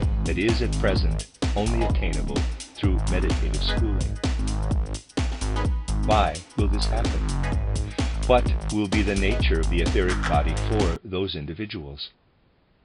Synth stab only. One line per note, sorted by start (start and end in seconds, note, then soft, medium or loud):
1.81 1.86 B3 medium
1.81 1.86 D#4 medium
1.81 1.86 G#4 medium
1.81 1.86 B4 medium
3.68 3.74 B3 medium
3.68 3.74 D#4 medium
3.68 3.74 G#4 medium
3.68 3.74 B4 medium
5.56 5.61 B3 medium
5.56 5.61 D#4 medium
5.56 5.61 G#4 medium
5.56 5.61 B4 medium
7.43 7.49 B3 medium
7.43 7.49 D#4 medium
7.43 7.49 G#4 medium
7.43 7.49 B4 medium
9.31 9.36 B3 medium
9.31 9.36 D#4 medium
9.31 9.36 G#4 medium
9.31 9.36 B4 medium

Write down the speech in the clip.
that is at present only attainable through meditative schooling. Why will this happen? What will be the nature of the etheric body for those individuals?